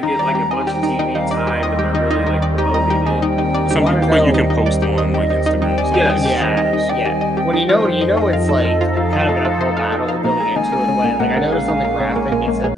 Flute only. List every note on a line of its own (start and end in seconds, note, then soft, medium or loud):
0.03 0.52 A#5 loud
0.51 0.69 G#5 medium
0.67 1.17 G5 loud
1.15 1.33 F5 medium
1.31 1.94 D#5 medium
1.95 2.39 D#5 medium
2.58 3.08 A#5 loud
3.06 3.24 G#5 medium
3.23 3.88 G5 medium
3.86 4.20 F5 medium
4.18 4.82 D#5 medium
5.14 5.58 D#5 loud
5.62 5.80 G5 medium
5.78 6.12 G#5 loud
6.10 6.43 G5 loud
6.42 6.91 D#5 loud
6.90 7.07 G5 loud
7.06 7.39 G#5 loud
7.37 7.71 G5 loud
7.69 8.19 C5 loud
8.18 8.98 D#5 loud
8.18 8.22 F5 medium
8.97 9.92 F5 medium
10.25 10.58 A#5 loud
10.56 11.21 G#5 loud
11.20 11.53 F#5 loud
11.52 12.17 F5 loud
12.16 12.64 G#5 loud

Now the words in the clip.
get like a bunch of TV time, and they're really like promoting it. You Something wanna quick you can post on like Instagram or something. Yes. yeah shares. yeah when you know you know it's like kind of an uphill battle going into it when like i noticed on the graphic it said